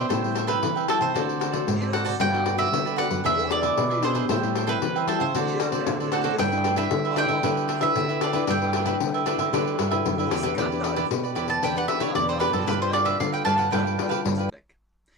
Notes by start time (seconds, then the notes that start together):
Already playing: C5
0.09 A2 G3 C4 E4 A4 C5 E5 G5, pandeiro
0.24 G3 C4 E4, pandeiro
0.35 A4 C5 E5 G5, pandeiro
0.47 G3 C4 E4 A4 B4 C5 E5 G5, pandeiro
0.62 E3, pandeiro
0.76 C5 E5 G5, pandeiro
0.88 G3 C4 E4 A4 C5 E5 G5, pandeiro
1.00 C3 C5 E5 G5, pandeiro
1.15 D3 A3 C4 F#4 A4 C5 D5, pandeiro
1.29 pandeiro
1.39 F#4 A4 C5 D5, pandeiro
1.52 A3 C4 F#4 A4 C5 D5, pandeiro
1.67 G#2, pandeiro
1.81 C4 F#4 A4 C5 D5, pandeiro
1.93 F#4 A4 C5 D5 F#5, pandeiro
2.04 F#4 A4 C5 D5, pandeiro
2.20 G2 G3 B3 D4 F#4 G4 B4 D5 G5, pandeiro
2.33 B3 D4 F#4, pandeiro
2.45 F#4 G4 B4 D5, pandeiro
2.58 F#4 G4 B4 D5 E5, pandeiro
2.72 D3 B3 D4 F#4, pandeiro
2.85 G4 B4 D5, pandeiro
2.96 B3 D4 F#4 G4 B4 D5 F#5, pandeiro
3.09 F#2 B4 D5, pandeiro
3.24 E2 E3 B3 D4 G#4 B4 E5, pandeiro
3.39 pandeiro
3.50 B3 D4 G#4 B4 D5 E5, pandeiro
3.62 G#4 B4 E5, pandeiro
3.77 B2, pandeiro
3.90 G#4 B4 E5, pandeiro
4.02 B3 D4 G#4 B4 C5 E5, pandeiro
4.15 D4 G#4 B4 E5, pandeiro
4.29 A2 G3 C4 E4 A4 C5 E5 G5, pandeiro
4.43 G3 C4 E4, pandeiro
4.55 A4 C5 E5 G5, pandeiro
4.67 G3 C4 E4 A4 B4 C5 E5 G5, pandeiro
4.82 E3, pandeiro
4.96 C5 E5 G5, pandeiro
5.07 G3 C4 E4 A4 C5 E5 G5, pandeiro
5.20 C#3 C5 E5 G5, pandeiro
5.34 D3 A3 C4 F#4 A4 C5 D5, pandeiro
5.48 pandeiro
5.59 F#4 A4 C5 D5, pandeiro
5.71 A3 C4 F#4 A4 C5 D5, pandeiro
5.87 A2 D3, pandeiro
6.00 A3 C4 F#4 A4 C5 D5, pandeiro
6.12 F#4 A4 C5 D5 F#5, pandeiro
6.24 F#4 A4 C5 D5, pandeiro
6.38 G2 G3 D4 E4 G4 B4 E5 G5, pandeiro
6.52 D4 E4 B4, pandeiro
6.64 D4 G4 B4 E5, pandeiro
6.76 D4 E4 G4 B4 E5, pandeiro
6.91 D3, pandeiro
7.05 G4 B4 E5, pandeiro
7.16 D4 E4 G4 B4 E5 G5, pandeiro
7.28 D3 G4 B4 E5, pandeiro
7.43 D3 G3 D4 E4 G4 B4 E5, pandeiro
7.57 pandeiro
7.68 D4 G4 B4 E5, pandeiro
7.81 D4 E4 G4 B4 E5, pandeiro
7.96 D3, pandeiro
8.09 D4 E4 G4 B4 E5, pandeiro
8.21 D4 G4 B4 D5 E5, pandeiro
8.33 D4 E4 G4 B4 E5, pandeiro
8.47 G2 G3 D4 G4 B4 E5 G5, pandeiro
8.62 D4 E4 B4, pandeiro
8.73 D4 G4 B4 E5, pandeiro
8.86 D4 E4 G4 B4 E5, pandeiro
9.00 D3, pandeiro
9.14 G4 B4 E5, pandeiro
9.26 D4 E4 G4 B4 E5, pandeiro
9.38 D3 G4 B4 E5, pandeiro
9.53 D3 G3 D4 E4 G4 B4 E5, pandeiro
9.67 pandeiro
9.78 G2 D4 G4 B4 E5, pandeiro
9.91 D4 E4 G4 B4 E5, pandeiro
10.05 F#2 D3, pandeiro
10.18 D4 E4 G4 B4 E5, pandeiro
10.30 E2 D4 G4 B4 E5, pandeiro
10.43 D4 G4 B4 E5, pandeiro
10.58 E2 E3 E4 G4 B4 D5, pandeiro
10.72 D4 G4 B4, pandeiro
10.83 E4 G4 B4 D5, pandeiro
10.96 E4 G4 B4 D5, pandeiro
11.10 B2 D4 G4 B4, pandeiro
11.23 G4 B4 D5, pandeiro
11.35 E2 E4 G4 B4 D5, pandeiro
11.48 G4 B4 D5 A5, pandeiro
11.62 E2 E3 D4 E4 G4 B4 D5 G5, pandeiro
11.76 D4 G4 B4 D5 F#5, pandeiro
11.88 D4 G4 B4 E5, pandeiro
12.00 D4 E4 G4 B4 C#5 D5, pandeiro
12.15 E2 B2 D5, pandeiro
12.27 G4 B4 C5 D5, pandeiro
12.39 D4 E4 G4 B4 D5, pandeiro
12.53 F#2 G4 A4 B4 D5, pandeiro
12.66 G2 G3 D4 F4 G4 B4 F5, pandeiro
12.82 D4 F4 B4 C5, pandeiro
12.92 D4 G4 B4 D5 F5, pandeiro
13.05 D4 G4 B4 E5 F5, pandeiro
13.20 D3 D4 F4 B4 F5, pandeiro
13.32 G4 B4 F5 G5, pandeiro
13.44 G2 D4 G4 B4 F5 A5, pandeiro
13.56 D4 F4 G4 B4 F5 F#5, pandeiro
13.71 G2 G3 D4 F4 G4 B4 F5 G5, pandeiro
13.84 G4 B4 F5, pandeiro
13.99 D4 F4 B4, pandeiro
14.09 D4 G4 B4 F5, pandeiro
14.25 G2 D3, pandeiro
14.37 D4 F4 G4 B4 F5, pandeiro